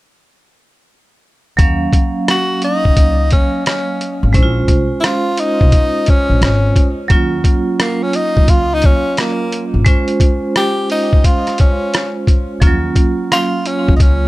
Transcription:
1.57 upright bass D#2, vibraphone F#3 A#3 C#4 F5, kick, closed hi-hat
1.93 kick, closed hi-hat
2.28 tenor saxophone F#4, cross-stick, closed hi-hat
2.62 tenor saxophone D#4, closed hi-hat
2.85 upright bass C#2, kick
2.97 kick, closed hi-hat
3.31 tenor saxophone C#4, kick, closed hi-hat
3.66 tenor saxophone C#4, cross-stick, closed hi-hat
4.01 closed hi-hat
4.23 upright bass G#1
4.33 upright bass A#1, vibraphone G#3 C#4 E4 C5, kick, closed hi-hat
4.43 vibraphone F4
4.68 upright bass C2, kick, closed hi-hat
5.00 tenor saxophone E4, cross-stick, closed hi-hat
5.05 tenor saxophone F4
5.37 tenor saxophone D#4, closed hi-hat
5.61 upright bass C2, kick
5.72 kick, closed hi-hat
6.06 tenor saxophone C#4, kick, closed hi-hat
6.30 upright bass A#1
6.41 upright bass G#1, tenor saxophone C#4, cross-stick, closed hi-hat
6.76 kick, closed hi-hat
7.08 upright bass D#2, vibraphone F#3 A#3 C#4 F4, kick, closed hi-hat
7.44 kick, closed hi-hat
7.80 tenor saxophone A#3, cross-stick, closed hi-hat
8.03 tenor saxophone C#4
8.13 tenor saxophone D#4, closed hi-hat
8.37 upright bass C#2, kick
8.48 tenor saxophone F4, kick, closed hi-hat
8.74 tenor saxophone D#4
8.82 tenor saxophone C#4, kick, closed hi-hat
9.17 tenor saxophone A#3, cross-stick, closed hi-hat
9.52 closed hi-hat
9.74 upright bass G#1
9.85 vibraphone G#3 C#4 F4 C5, kick, closed hi-hat
10.08 closed hi-hat
10.20 kick, closed hi-hat
10.56 tenor saxophone G4, cross-stick, closed hi-hat
10.90 tenor saxophone D#4, open hi-hat
11.13 kick
11.24 tenor saxophone F4, kick, closed hi-hat
11.47 cross-stick, closed hi-hat
11.58 tenor saxophone C#4, kick, closed hi-hat
11.94 cross-stick, closed hi-hat
12.27 kick, closed hi-hat
12.60 upright bass D#2, vibraphone F3 A#3 C#4 F4, kick, closed hi-hat
12.67 vibraphone F#3
12.96 kick, closed hi-hat
13.32 tenor saxophone F4, cross-stick, closed hi-hat
13.66 tenor saxophone C#4, closed hi-hat
13.88 upright bass C#2, kick
13.96 tenor saxophone D#4, kick, closed hi-hat
14.02 tenor saxophone C#4

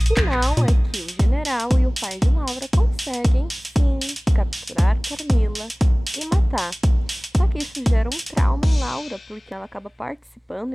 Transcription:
Already playing: fm bass A#1, violin section D#6
0.06 closed hi-hat
0.17 fm bass A#1, kick, clap, closed hi-hat
0.32 clap
0.42 open hi-hat
0.57 fm bass A#2, closed hi-hat
0.68 kick, closed hi-hat
0.94 open hi-hat
1.08 closed hi-hat
1.19 kick, closed hi-hat
1.45 open hi-hat
1.60 closed hi-hat
1.71 kick, closed hi-hat
1.96 open hi-hat
2.04 closed hi-hat
2.11 closed hi-hat
2.22 kick, closed hi-hat
2.48 open hi-hat
2.62 closed hi-hat
2.73 kick, closed hi-hat
2.99 open hi-hat
3.14 closed hi-hat
3.25 kick, closed hi-hat
3.50 open hi-hat
3.65 closed hi-hat
3.76 kick, closed hi-hat
4.01 open hi-hat
4.09 closed hi-hat
4.16 closed hi-hat
4.27 kick, closed hi-hat
4.53 open hi-hat
4.67 closed hi-hat
4.78 kick, closed hi-hat
5.04 open hi-hat
5.19 closed hi-hat
5.30 kick, closed hi-hat
5.55 open hi-hat
5.70 closed hi-hat
5.81 kick, closed hi-hat
6.07 open hi-hat
6.14 closed hi-hat
6.21 closed hi-hat
6.32 kick, closed hi-hat
6.58 open hi-hat
6.72 closed hi-hat
6.83 kick, closed hi-hat
7.09 open hi-hat
7.24 closed hi-hat
7.35 kick, closed hi-hat
7.60 open hi-hat
7.75 closed hi-hat
7.86 kick, closed hi-hat
8.12 open hi-hat
8.19 closed hi-hat
8.26 closed hi-hat
8.37 kick, closed hi-hat
8.63 kick, crash

